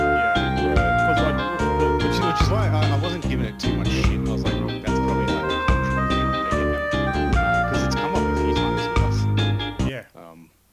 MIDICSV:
0, 0, Header, 1, 5, 480
1, 0, Start_track
1, 0, Tempo, 820793
1, 1887, Time_signature, 4, 2, 24, 8
1, 5783, End_track
2, 0, Start_track
2, 0, Title_t, "Melodica"
2, 0, Program_c, 0, 22
2, 0, Note_on_c, 0, 77, 103
2, 204, Note_on_c, 0, 79, 96
2, 212, Note_off_c, 0, 77, 0
2, 429, Note_off_c, 0, 79, 0
2, 443, Note_on_c, 0, 77, 105
2, 685, Note_on_c, 0, 74, 98
2, 693, Note_off_c, 0, 77, 0
2, 809, Note_on_c, 0, 72, 89
2, 814, Note_off_c, 0, 74, 0
2, 927, Note_on_c, 0, 70, 93
2, 930, Note_off_c, 0, 72, 0
2, 1152, Note_off_c, 0, 70, 0
2, 1161, Note_on_c, 0, 70, 88
2, 1290, Note_on_c, 0, 68, 90
2, 1292, Note_off_c, 0, 70, 0
2, 1410, Note_off_c, 0, 68, 0
2, 1411, Note_on_c, 0, 67, 71
2, 1518, Note_off_c, 0, 67, 0
2, 2849, Note_on_c, 0, 70, 87
2, 3173, Note_on_c, 0, 72, 83
2, 3177, Note_off_c, 0, 70, 0
2, 3491, Note_on_c, 0, 75, 99
2, 3499, Note_off_c, 0, 72, 0
2, 3809, Note_on_c, 0, 74, 106
2, 3818, Note_off_c, 0, 75, 0
2, 4133, Note_on_c, 0, 79, 98
2, 4136, Note_off_c, 0, 74, 0
2, 4278, Note_off_c, 0, 79, 0
2, 4301, Note_on_c, 0, 77, 112
2, 4458, Note_off_c, 0, 77, 0
2, 4463, Note_on_c, 0, 74, 98
2, 4618, Note_off_c, 0, 74, 0
2, 4627, Note_on_c, 0, 70, 92
2, 5312, Note_off_c, 0, 70, 0
2, 5783, End_track
3, 0, Start_track
3, 0, Title_t, "Clean electric guitar"
3, 0, Program_c, 1, 27
3, 206, Note_on_c, 1, 62, 70
3, 214, Note_on_c, 1, 65, 76
3, 217, Note_on_c, 1, 68, 78
3, 276, Note_off_c, 1, 62, 0
3, 280, Note_off_c, 1, 65, 0
3, 281, Note_off_c, 1, 68, 0
3, 328, Note_on_c, 1, 68, 62
3, 331, Note_on_c, 1, 65, 59
3, 336, Note_on_c, 1, 62, 58
3, 380, Note_off_c, 1, 68, 0
3, 381, Note_off_c, 1, 65, 0
3, 384, Note_off_c, 1, 62, 0
3, 682, Note_on_c, 1, 62, 76
3, 686, Note_on_c, 1, 65, 75
3, 690, Note_on_c, 1, 68, 82
3, 753, Note_off_c, 1, 62, 0
3, 756, Note_off_c, 1, 65, 0
3, 758, Note_off_c, 1, 68, 0
3, 807, Note_on_c, 1, 68, 63
3, 811, Note_on_c, 1, 65, 52
3, 815, Note_on_c, 1, 62, 50
3, 860, Note_off_c, 1, 68, 0
3, 862, Note_off_c, 1, 65, 0
3, 864, Note_off_c, 1, 62, 0
3, 1168, Note_on_c, 1, 62, 75
3, 1175, Note_on_c, 1, 65, 75
3, 1175, Note_on_c, 1, 68, 88
3, 1236, Note_off_c, 1, 62, 0
3, 1240, Note_off_c, 1, 65, 0
3, 1240, Note_off_c, 1, 68, 0
3, 1296, Note_on_c, 1, 68, 65
3, 1300, Note_on_c, 1, 65, 62
3, 1306, Note_on_c, 1, 62, 54
3, 1344, Note_off_c, 1, 68, 0
3, 1346, Note_off_c, 1, 65, 0
3, 1349, Note_off_c, 1, 62, 0
3, 1650, Note_on_c, 1, 62, 88
3, 1651, Note_on_c, 1, 65, 90
3, 1655, Note_on_c, 1, 68, 87
3, 1717, Note_off_c, 1, 62, 0
3, 1718, Note_off_c, 1, 65, 0
3, 1720, Note_off_c, 1, 68, 0
3, 1776, Note_on_c, 1, 68, 61
3, 1777, Note_on_c, 1, 65, 63
3, 1784, Note_on_c, 1, 62, 47
3, 1824, Note_off_c, 1, 65, 0
3, 1824, Note_off_c, 1, 68, 0
3, 1828, Note_off_c, 1, 62, 0
3, 2125, Note_on_c, 1, 60, 85
3, 2130, Note_on_c, 1, 63, 82
3, 2132, Note_on_c, 1, 67, 80
3, 2195, Note_off_c, 1, 60, 0
3, 2197, Note_off_c, 1, 63, 0
3, 2198, Note_off_c, 1, 67, 0
3, 2250, Note_on_c, 1, 67, 61
3, 2255, Note_on_c, 1, 63, 56
3, 2258, Note_on_c, 1, 60, 50
3, 2300, Note_off_c, 1, 67, 0
3, 2303, Note_off_c, 1, 63, 0
3, 2305, Note_off_c, 1, 60, 0
3, 2610, Note_on_c, 1, 60, 76
3, 2615, Note_on_c, 1, 63, 77
3, 2616, Note_on_c, 1, 67, 87
3, 2677, Note_off_c, 1, 60, 0
3, 2679, Note_off_c, 1, 63, 0
3, 2680, Note_off_c, 1, 67, 0
3, 2739, Note_on_c, 1, 67, 68
3, 2742, Note_on_c, 1, 63, 51
3, 2747, Note_on_c, 1, 60, 50
3, 2785, Note_off_c, 1, 67, 0
3, 2786, Note_off_c, 1, 63, 0
3, 2789, Note_off_c, 1, 60, 0
3, 3088, Note_on_c, 1, 60, 76
3, 3094, Note_on_c, 1, 63, 81
3, 3098, Note_on_c, 1, 67, 83
3, 3156, Note_off_c, 1, 60, 0
3, 3159, Note_off_c, 1, 63, 0
3, 3161, Note_off_c, 1, 67, 0
3, 3214, Note_on_c, 1, 67, 63
3, 3219, Note_on_c, 1, 63, 61
3, 3221, Note_on_c, 1, 60, 51
3, 3262, Note_off_c, 1, 67, 0
3, 3265, Note_off_c, 1, 60, 0
3, 3265, Note_off_c, 1, 63, 0
3, 3573, Note_on_c, 1, 60, 92
3, 3577, Note_on_c, 1, 63, 84
3, 3578, Note_on_c, 1, 67, 100
3, 3638, Note_off_c, 1, 60, 0
3, 3640, Note_off_c, 1, 63, 0
3, 3640, Note_off_c, 1, 67, 0
3, 3702, Note_on_c, 1, 67, 64
3, 3706, Note_on_c, 1, 63, 60
3, 3711, Note_on_c, 1, 60, 55
3, 3746, Note_off_c, 1, 67, 0
3, 3748, Note_off_c, 1, 63, 0
3, 3750, Note_off_c, 1, 60, 0
3, 4051, Note_on_c, 1, 62, 70
3, 4056, Note_on_c, 1, 65, 75
3, 4059, Note_on_c, 1, 68, 83
3, 4117, Note_off_c, 1, 62, 0
3, 4119, Note_off_c, 1, 65, 0
3, 4121, Note_off_c, 1, 68, 0
3, 4177, Note_on_c, 1, 68, 59
3, 4184, Note_on_c, 1, 65, 60
3, 4186, Note_on_c, 1, 62, 48
3, 4223, Note_off_c, 1, 68, 0
3, 4227, Note_off_c, 1, 65, 0
3, 4228, Note_off_c, 1, 62, 0
3, 4530, Note_on_c, 1, 62, 78
3, 4536, Note_on_c, 1, 65, 86
3, 4541, Note_on_c, 1, 68, 83
3, 4596, Note_off_c, 1, 62, 0
3, 4599, Note_off_c, 1, 65, 0
3, 4601, Note_off_c, 1, 68, 0
3, 4657, Note_on_c, 1, 68, 64
3, 4658, Note_on_c, 1, 65, 58
3, 4664, Note_on_c, 1, 62, 54
3, 4703, Note_off_c, 1, 65, 0
3, 4703, Note_off_c, 1, 68, 0
3, 4707, Note_off_c, 1, 62, 0
3, 5005, Note_on_c, 1, 62, 75
3, 5011, Note_on_c, 1, 65, 89
3, 5013, Note_on_c, 1, 68, 95
3, 5073, Note_off_c, 1, 62, 0
3, 5076, Note_off_c, 1, 65, 0
3, 5077, Note_off_c, 1, 68, 0
3, 5131, Note_on_c, 1, 68, 64
3, 5136, Note_on_c, 1, 65, 65
3, 5137, Note_on_c, 1, 62, 60
3, 5180, Note_off_c, 1, 68, 0
3, 5182, Note_off_c, 1, 65, 0
3, 5183, Note_off_c, 1, 62, 0
3, 5484, Note_on_c, 1, 62, 92
3, 5488, Note_on_c, 1, 65, 101
3, 5495, Note_on_c, 1, 68, 95
3, 5553, Note_off_c, 1, 62, 0
3, 5555, Note_off_c, 1, 65, 0
3, 5558, Note_off_c, 1, 68, 0
3, 5612, Note_on_c, 1, 68, 69
3, 5616, Note_on_c, 1, 65, 53
3, 5618, Note_on_c, 1, 62, 56
3, 5660, Note_off_c, 1, 68, 0
3, 5662, Note_off_c, 1, 65, 0
3, 5663, Note_off_c, 1, 62, 0
3, 5783, End_track
4, 0, Start_track
4, 0, Title_t, "Fretless electric bass"
4, 0, Program_c, 2, 35
4, 0, Note_on_c, 2, 38, 108
4, 77, Note_off_c, 2, 38, 0
4, 209, Note_on_c, 2, 36, 100
4, 319, Note_off_c, 2, 36, 0
4, 334, Note_on_c, 2, 38, 84
4, 437, Note_off_c, 2, 38, 0
4, 448, Note_on_c, 2, 34, 88
4, 663, Note_off_c, 2, 34, 0
4, 689, Note_on_c, 2, 36, 96
4, 800, Note_off_c, 2, 36, 0
4, 934, Note_on_c, 2, 38, 105
4, 1146, Note_off_c, 2, 38, 0
4, 1171, Note_on_c, 2, 34, 95
4, 1280, Note_off_c, 2, 34, 0
4, 1409, Note_on_c, 2, 32, 95
4, 1734, Note_off_c, 2, 32, 0
4, 1894, Note_on_c, 2, 36, 93
4, 2002, Note_off_c, 2, 36, 0
4, 2138, Note_on_c, 2, 34, 99
4, 2244, Note_off_c, 2, 34, 0
4, 2255, Note_on_c, 2, 36, 94
4, 2357, Note_off_c, 2, 36, 0
4, 2367, Note_on_c, 2, 36, 78
4, 2581, Note_off_c, 2, 36, 0
4, 2606, Note_on_c, 2, 34, 109
4, 2718, Note_off_c, 2, 34, 0
4, 2848, Note_on_c, 2, 36, 109
4, 3062, Note_off_c, 2, 36, 0
4, 3087, Note_on_c, 2, 39, 94
4, 3198, Note_off_c, 2, 39, 0
4, 3327, Note_on_c, 2, 36, 87
4, 3541, Note_off_c, 2, 36, 0
4, 3567, Note_on_c, 2, 36, 75
4, 3678, Note_off_c, 2, 36, 0
4, 3812, Note_on_c, 2, 38, 110
4, 3920, Note_off_c, 2, 38, 0
4, 4052, Note_on_c, 2, 36, 95
4, 4160, Note_off_c, 2, 36, 0
4, 4177, Note_on_c, 2, 38, 90
4, 4286, Note_off_c, 2, 38, 0
4, 4286, Note_on_c, 2, 34, 95
4, 4500, Note_off_c, 2, 34, 0
4, 4529, Note_on_c, 2, 36, 87
4, 4638, Note_off_c, 2, 36, 0
4, 4765, Note_on_c, 2, 38, 101
4, 4980, Note_off_c, 2, 38, 0
4, 5007, Note_on_c, 2, 34, 91
4, 5117, Note_off_c, 2, 34, 0
4, 5248, Note_on_c, 2, 32, 91
4, 5572, Note_off_c, 2, 32, 0
4, 5727, Note_on_c, 2, 36, 114
4, 5783, Note_off_c, 2, 36, 0
4, 5783, End_track
5, 0, Start_track
5, 0, Title_t, "Drums"
5, 208, Note_on_c, 9, 42, 75
5, 266, Note_off_c, 9, 42, 0
5, 336, Note_on_c, 9, 42, 53
5, 394, Note_off_c, 9, 42, 0
5, 446, Note_on_c, 9, 36, 109
5, 449, Note_on_c, 9, 37, 95
5, 449, Note_on_c, 9, 42, 81
5, 505, Note_off_c, 9, 36, 0
5, 507, Note_off_c, 9, 42, 0
5, 508, Note_off_c, 9, 37, 0
5, 575, Note_on_c, 9, 42, 63
5, 634, Note_off_c, 9, 42, 0
5, 684, Note_on_c, 9, 61, 90
5, 687, Note_on_c, 9, 42, 68
5, 743, Note_off_c, 9, 61, 0
5, 745, Note_off_c, 9, 42, 0
5, 930, Note_on_c, 9, 42, 90
5, 988, Note_off_c, 9, 42, 0
5, 1051, Note_on_c, 9, 42, 53
5, 1052, Note_on_c, 9, 60, 69
5, 1109, Note_off_c, 9, 42, 0
5, 1110, Note_off_c, 9, 60, 0
5, 1170, Note_on_c, 9, 42, 68
5, 1229, Note_off_c, 9, 42, 0
5, 1291, Note_on_c, 9, 60, 60
5, 1294, Note_on_c, 9, 42, 56
5, 1349, Note_off_c, 9, 60, 0
5, 1353, Note_off_c, 9, 42, 0
5, 1406, Note_on_c, 9, 37, 111
5, 1407, Note_on_c, 9, 36, 108
5, 1409, Note_on_c, 9, 42, 83
5, 1464, Note_off_c, 9, 37, 0
5, 1465, Note_off_c, 9, 36, 0
5, 1467, Note_off_c, 9, 42, 0
5, 1531, Note_on_c, 9, 42, 50
5, 1589, Note_off_c, 9, 42, 0
5, 1649, Note_on_c, 9, 60, 57
5, 1649, Note_on_c, 9, 61, 62
5, 1651, Note_on_c, 9, 46, 57
5, 1656, Note_on_c, 9, 37, 78
5, 1708, Note_off_c, 9, 60, 0
5, 1708, Note_off_c, 9, 61, 0
5, 1710, Note_off_c, 9, 46, 0
5, 1714, Note_off_c, 9, 37, 0
5, 1884, Note_on_c, 9, 42, 101
5, 1943, Note_off_c, 9, 42, 0
5, 2125, Note_on_c, 9, 42, 76
5, 2183, Note_off_c, 9, 42, 0
5, 2251, Note_on_c, 9, 42, 57
5, 2310, Note_off_c, 9, 42, 0
5, 2362, Note_on_c, 9, 42, 74
5, 2363, Note_on_c, 9, 37, 100
5, 2365, Note_on_c, 9, 36, 113
5, 2421, Note_off_c, 9, 37, 0
5, 2421, Note_off_c, 9, 42, 0
5, 2424, Note_off_c, 9, 36, 0
5, 2490, Note_on_c, 9, 42, 57
5, 2549, Note_off_c, 9, 42, 0
5, 2603, Note_on_c, 9, 61, 78
5, 2607, Note_on_c, 9, 42, 72
5, 2661, Note_off_c, 9, 61, 0
5, 2665, Note_off_c, 9, 42, 0
5, 2848, Note_on_c, 9, 42, 95
5, 2906, Note_off_c, 9, 42, 0
5, 2971, Note_on_c, 9, 60, 73
5, 2972, Note_on_c, 9, 42, 53
5, 3030, Note_off_c, 9, 42, 0
5, 3030, Note_off_c, 9, 60, 0
5, 3085, Note_on_c, 9, 42, 67
5, 3144, Note_off_c, 9, 42, 0
5, 3210, Note_on_c, 9, 60, 66
5, 3215, Note_on_c, 9, 42, 49
5, 3269, Note_off_c, 9, 60, 0
5, 3274, Note_off_c, 9, 42, 0
5, 3323, Note_on_c, 9, 37, 118
5, 3325, Note_on_c, 9, 36, 120
5, 3326, Note_on_c, 9, 42, 81
5, 3382, Note_off_c, 9, 37, 0
5, 3384, Note_off_c, 9, 36, 0
5, 3385, Note_off_c, 9, 42, 0
5, 3452, Note_on_c, 9, 42, 51
5, 3510, Note_off_c, 9, 42, 0
5, 3568, Note_on_c, 9, 42, 81
5, 3569, Note_on_c, 9, 60, 66
5, 3569, Note_on_c, 9, 61, 62
5, 3627, Note_off_c, 9, 42, 0
5, 3627, Note_off_c, 9, 60, 0
5, 3627, Note_off_c, 9, 61, 0
5, 3807, Note_on_c, 9, 42, 96
5, 3866, Note_off_c, 9, 42, 0
5, 4043, Note_on_c, 9, 42, 79
5, 4102, Note_off_c, 9, 42, 0
5, 4171, Note_on_c, 9, 42, 51
5, 4230, Note_off_c, 9, 42, 0
5, 4285, Note_on_c, 9, 36, 118
5, 4287, Note_on_c, 9, 37, 95
5, 4287, Note_on_c, 9, 42, 86
5, 4343, Note_off_c, 9, 36, 0
5, 4346, Note_off_c, 9, 37, 0
5, 4346, Note_off_c, 9, 42, 0
5, 4409, Note_on_c, 9, 42, 62
5, 4467, Note_off_c, 9, 42, 0
5, 4524, Note_on_c, 9, 61, 84
5, 4526, Note_on_c, 9, 42, 67
5, 4582, Note_off_c, 9, 61, 0
5, 4584, Note_off_c, 9, 42, 0
5, 4768, Note_on_c, 9, 42, 93
5, 4826, Note_off_c, 9, 42, 0
5, 4893, Note_on_c, 9, 42, 51
5, 4894, Note_on_c, 9, 60, 77
5, 4951, Note_off_c, 9, 42, 0
5, 4953, Note_off_c, 9, 60, 0
5, 5007, Note_on_c, 9, 42, 72
5, 5066, Note_off_c, 9, 42, 0
5, 5129, Note_on_c, 9, 60, 62
5, 5134, Note_on_c, 9, 42, 50
5, 5188, Note_off_c, 9, 60, 0
5, 5193, Note_off_c, 9, 42, 0
5, 5240, Note_on_c, 9, 37, 118
5, 5243, Note_on_c, 9, 42, 87
5, 5244, Note_on_c, 9, 36, 112
5, 5299, Note_off_c, 9, 37, 0
5, 5302, Note_off_c, 9, 42, 0
5, 5303, Note_off_c, 9, 36, 0
5, 5369, Note_on_c, 9, 42, 53
5, 5427, Note_off_c, 9, 42, 0
5, 5488, Note_on_c, 9, 60, 64
5, 5488, Note_on_c, 9, 61, 65
5, 5490, Note_on_c, 9, 42, 75
5, 5547, Note_off_c, 9, 60, 0
5, 5547, Note_off_c, 9, 61, 0
5, 5549, Note_off_c, 9, 42, 0
5, 5728, Note_on_c, 9, 42, 94
5, 5783, Note_off_c, 9, 42, 0
5, 5783, End_track
0, 0, End_of_file